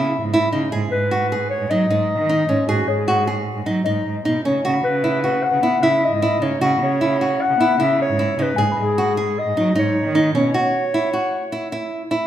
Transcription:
Already playing: cello C#3, nylon-string guitar E4, celesta F#5
0.22 cello G#2
0.34 nylon-string guitar E4
0.53 cello C#3, nylon-string guitar D#4
0.72 cello G#2, nylon-string guitar G#4
0.92 cello G#2, clarinet B4
1.11 nylon-string guitar F#4
1.32 nylon-string guitar G#4
1.50 clarinet C#5
1.60 cello G#2
1.70 cello F#3, nylon-string guitar D#4, clarinet D#5
1.89 cello G#2, nylon-string guitar D#4
2.18 cello D#3
2.29 nylon-string guitar D#4
2.48 cello G#2, nylon-string guitar C#4
2.67 cello G#2, clarinet F#4, nylon-string guitar G#4
2.87 cello G#2, clarinet G#4, celesta C#5
3.08 nylon-string guitar F#4
3.27 nylon-string guitar G#4
3.56 cello G#2
3.66 cello F#3, nylon-string guitar D#4
3.85 cello G#2, nylon-string guitar D#4, celesta D#5
4.06 cello G#2
4.25 cello B2, nylon-string guitar D#4
4.45 cello C#3, nylon-string guitar C#4
4.64 cello C#3, nylon-string guitar F#4
4.84 cello C#3, clarinet B4
5.04 nylon-string guitar E4
5.24 nylon-string guitar F#4, celesta B4
5.43 clarinet F#5
5.52 cello C#3
5.63 cello B3, nylon-string guitar E4
5.82 cello C#3, nylon-string guitar E4, clarinet E5
6.04 clarinet D#5
6.12 cello G#2
6.22 nylon-string guitar E4
6.41 cello C#3, nylon-string guitar D#4, clarinet C#5
6.61 cello C#3, nylon-string guitar F#4
6.80 cello C#3, clarinet C#5
7.01 nylon-string guitar E4
7.21 nylon-string guitar F#4
7.41 clarinet F#5
7.49 cello C#3
7.59 cello B3, nylon-string guitar E4
7.78 cello C#3, nylon-string guitar E4
7.82 clarinet E5
8.02 clarinet C#5
8.09 cello G#2
8.19 nylon-string guitar E4
8.37 cello C#3, nylon-string guitar D#4
8.42 clarinet B4
8.56 cello G#2, nylon-string guitar G#4, celesta G#5
8.72 celesta B5
8.78 cello G#2, clarinet G#4
8.98 nylon-string guitar F#4
9.17 nylon-string guitar G#4
9.39 clarinet D#5
9.46 cello G#2
9.57 cello F#3, nylon-string guitar D#4
9.75 cello G#2, nylon-string guitar D#4, clarinet C#5
10.06 cello D#3
10.15 nylon-string guitar D#4, celesta D#5
10.35 cello B2, nylon-string guitar C#4, clarinet C#5
10.54 nylon-string guitar F#4
10.94 nylon-string guitar E4
11.13 nylon-string guitar F#4
11.52 nylon-string guitar E4
11.72 nylon-string guitar E4
12.11 nylon-string guitar E4

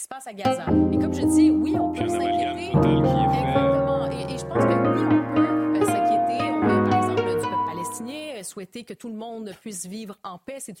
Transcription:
0.45 oud C4
0.67 grand piano F2 G#3 C4, oud D#4
0.72 grand piano D#4 G4
0.97 oud D#4
1.23 oud D#4
1.74 oud F4
2.00 oud F4
2.74 grand piano D#2 F#3 A#3, oud D#4
2.79 grand piano C#3 F4
3.04 oud C4
3.55 oud C#4
4.55 grand piano A#2 G#3 C4, oud C#4
4.60 grand piano C#4 E4
4.68 grand piano F4
4.85 oud D#4
5.10 oud D#4
5.36 oud D#4
5.81 oud G#4
5.88 oud F4
6.40 oud D#4
6.62 grand piano G#2 G#3 B3
6.67 grand piano D#4 F#4
6.91 oud F#4
7.17 oud A#4
7.43 oud B4

